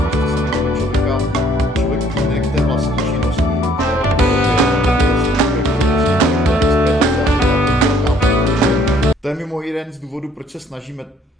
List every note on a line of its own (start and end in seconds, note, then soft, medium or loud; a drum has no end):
0.00 0.92 F#3 medium
0.00 0.92 A3 soft
0.00 0.76 D4 medium
0.00 0.92 D4 medium
0.00 0.75 F#4 medium
0.00 0.92 A4 medium
0.00 0.76 B4 medium
0.00 1.73 D5 medium
0.00 0.93 F#5 medium
0.00 0.93 A5 medium
0.00 1.71 D6 medium
0.12 0.48 D2 medium
0.12 0.43 A3 medium
0.12 0.43 D4 medium
0.12 0.43 F#4 medium
0.12 0.43 A4 medium
0.12 kick loud
0.12 closed hi-hat medium
0.37 closed hi-hat medium
0.46 cross-stick soft
0.53 0.75 E1 medium
0.53 0.83 A3 medium
0.53 0.84 D4 medium
0.53 0.84 F#4 medium
0.53 0.84 B4 medium
0.53 cross-stick medium
0.53 closed hi-hat medium
0.79 0.92 F#1 medium
0.79 closed hi-hat medium
0.93 1.16 G1 medium
0.93 1.56 G2 medium
0.93 1.74 G3 medium
0.93 1.23 B3 loud
0.93 1.74 B3 medium
0.93 1.24 D4 medium
0.93 1.74 D4 medium
0.93 1.24 G4 medium
0.93 1.00 A#4 medium
0.93 1.24 D5 loud
0.93 2.55 G5 medium
0.93 1.74 B5 medium
0.93 kick medium
0.93 closed hi-hat medium
0.99 1.77 B4 medium
1.19 1.33 A1 medium
1.19 closed hi-hat medium
1.33 1.69 B1 medium
1.33 1.64 B3 medium
1.33 1.65 D4 medium
1.33 1.65 G4 medium
1.33 1.65 E5 medium
1.33 cross-stick loud
1.33 closed hi-hat medium
1.60 kick medium
1.60 closed hi-hat medium
1.75 2.10 A1 medium
1.75 2.38 A2 medium
1.75 2.56 G3 medium
1.75 2.05 A3 medium
1.75 2.56 C#4 medium
1.75 2.05 E4 medium
1.75 2.16 E4 medium
1.75 2.06 G4 medium
1.75 2.16 A4 medium
1.75 2.06 C#5 medium
1.75 2.56 E5 medium
1.75 4.17 A5 medium
1.75 2.56 C#6 medium
1.75 kick loud
1.75 closed hi-hat medium
2.01 closed hi-hat medium
2.10 cross-stick soft
2.15 2.42 B1 medium
2.15 2.46 A3 medium
2.15 2.46 E4 medium
2.15 2.46 G4 medium
2.15 2.41 B4 medium
2.15 2.47 C#5 medium
2.15 cross-stick loud
2.15 closed hi-hat medium
2.42 2.55 C#2 medium
2.42 2.81 E4 soft
2.42 2.81 C#5 medium
2.42 closed hi-hat medium
2.56 2.79 D2 medium
2.56 3.19 D3 medium
2.56 4.16 F#3 medium
2.56 2.86 A3 loud
2.56 4.16 A3 medium
2.56 2.87 D4 medium
2.56 3.61 D4 medium
2.56 2.87 F#4 medium
2.56 3.62 A4 medium
2.56 4.17 D5 medium
2.56 2.87 D5 loud
2.56 4.17 F#5 medium
2.56 4.17 D6 medium
2.56 kick medium
2.56 closed hi-hat medium
2.82 2.98 B1 medium
2.82 closed hi-hat medium
2.97 3.32 A1 medium
2.97 3.27 A3 medium
2.97 3.27 D4 medium
2.97 3.28 F#4 medium
2.97 3.28 C5 medium
2.97 cross-stick loud
2.97 closed hi-hat medium
3.23 kick medium
3.23 closed hi-hat medium
3.37 3.73 E2 medium
3.37 3.67 A3 medium
3.37 3.68 D4 medium
3.37 3.68 F#4 medium
3.37 3.64 E5 medium
3.37 kick loud
3.37 closed hi-hat medium
3.63 3.79 C4 soft
3.63 3.79 A4 medium
3.63 3.78 F#5 soft
3.63 3.78 B5 medium
3.63 3.78 D6 medium
3.63 closed hi-hat medium
3.78 4.00 E1 medium
3.78 4.02 C4 medium
3.78 4.02 E5 medium
3.78 4.03 E5 medium
3.78 4.02 A5 medium
3.78 4.03 C6 medium
3.78 snare soft
4.03 4.17 F#1 medium
4.03 4.11 D4 medium
4.03 4.42 F#4 soft
4.03 4.42 C5 soft
4.03 4.42 D5 medium
4.03 4.18 E5 medium
4.03 4.42 A5 medium
4.03 mid tom medium
4.11 floor tom medium
4.18 4.41 G1 loud
4.18 4.80 G2 medium
4.18 4.86 D3 medium
4.18 4.85 G3 medium
4.18 4.81 B3 loud
4.18 4.48 D4 medium
4.18 4.49 G4 medium
4.18 4.49 B4 medium
4.18 kick loud
4.18 crash loud
4.18 tambourine medium
4.44 4.58 A1 medium
4.44 ride medium
4.44 tambourine medium
4.58 4.94 B1 loud
4.58 4.88 D4 medium
4.58 4.89 G4 medium
4.58 4.89 B4 medium
4.58 snare loud
4.58 clap loud
4.58 ride medium
4.58 tambourine loud
4.84 5.62 D3 medium
4.84 5.38 G3 medium
4.84 5.37 B3 loud
4.84 kick medium
4.84 ride medium
4.84 tambourine medium
4.98 5.22 A1 loud
4.98 5.29 D4 medium
4.98 5.29 G4 medium
4.98 5.30 A4 medium
4.98 kick loud
4.98 ride medium
4.98 tambourine medium
5.24 5.39 G1 medium
5.24 ride medium
5.24 tambourine medium
5.34 snare soft
5.39 5.62 B1 loud
5.39 5.65 G3 medium
5.39 5.69 D4 medium
5.39 5.70 G4 medium
5.39 5.70 D5 medium
5.39 snare loud
5.39 clap loud
5.39 ride medium
5.39 tambourine loud
5.65 5.79 C2 medium
5.65 6.42 D3 medium
5.65 6.42 F#3 medium
5.65 6.21 A3 loud
5.65 kick medium
5.65 snare soft
5.65 ride medium
5.65 tambourine medium
5.79 6.02 D2 loud
5.79 6.42 D3 medium
5.79 6.10 D4 medium
5.79 6.10 F#4 medium
5.79 6.10 A4 medium
5.79 kick loud
5.79 ride medium
5.79 tambourine medium
6.06 6.19 F#2 medium
6.06 ride medium
6.06 tambourine medium
6.21 6.56 E2 loud
6.21 6.46 B3 loud
6.21 6.50 D4 medium
6.21 6.51 F#4 medium
6.21 6.51 C5 medium
6.21 snare loud
6.21 clap loud
6.21 ride medium
6.21 tambourine loud
6.45 7.23 D3 medium
6.45 7.23 F#3 medium
6.45 7.01 A3 loud
6.45 kick loud
6.45 ride medium
6.45 tambourine medium
6.60 6.96 D2 loud
6.60 6.90 D4 medium
6.60 6.91 F#4 medium
6.60 6.91 A4 medium
6.60 kick loud
6.60 ride medium
6.60 tambourine medium
6.86 ride medium
6.86 tambourine medium
7.00 7.23 E1 medium
7.00 7.26 C4 loud
7.00 7.30 D4 medium
7.00 7.31 F#4 medium
7.00 7.31 A4 medium
7.00 snare loud
7.00 clap loud
7.00 ride medium
7.00 tambourine loud
7.26 7.40 F#1 loud
7.26 7.41 D4 medium
7.26 kick loud
7.26 snare soft
7.26 ride medium
7.26 tambourine medium
7.40 7.63 G1 loud
7.40 8.03 G2 medium
7.40 8.18 D3 medium
7.40 8.18 G3 medium
7.40 7.94 B3 loud
7.40 7.71 D4 medium
7.40 7.71 G4 medium
7.40 7.71 B4 medium
7.40 kick loud
7.40 ride medium
7.40 tambourine medium
7.67 7.80 B1 loud
7.67 ride medium
7.67 tambourine medium
7.81 8.16 G1 loud
7.81 8.11 D4 medium
7.81 8.12 G4 medium
7.81 8.12 A4 medium
7.81 snare loud
7.81 clap loud
7.81 ride medium
7.81 tambourine loud
8.07 kick loud
8.07 ride medium
8.07 tambourine medium
8.20 8.57 A1 loud
8.20 8.83 A2 medium
8.20 8.61 E3 medium
8.20 8.60 G3 medium
8.20 8.51 A3 medium
8.20 8.44 B3 loud
8.20 8.52 C#4 medium
8.20 8.51 E4 medium
8.20 8.52 G4 medium
8.20 8.52 C#5 medium
8.20 kick loud
8.20 ride medium
8.20 tambourine medium
8.45 8.61 A3 loud
8.45 ride medium
8.45 tambourine medium
8.55 snare soft
8.61 8.84 B1 loud
8.61 9.00 C#3 medium
8.61 9.00 E3 medium
8.61 9.02 G3 medium
8.61 8.92 A3 medium
8.61 8.92 C#4 medium
8.61 8.92 E4 medium
8.61 8.92 G4 medium
8.61 8.92 C#5 medium
8.61 snare loud
8.61 clap loud
8.61 ride medium
8.61 tambourine loud
8.87 9.00 C#2 loud
8.87 kick loud
8.87 snare soft
8.87 ride medium
8.87 tambourine medium
9.02 9.13 D2 loud
9.02 9.13 D3 medium
9.02 9.13 F#3 medium
9.02 9.13 A3 loud
9.02 9.13 D4 medium
9.02 9.13 F#4 medium
9.02 9.13 A4 medium
9.02 kick loud
9.02 ride medium
9.02 tambourine medium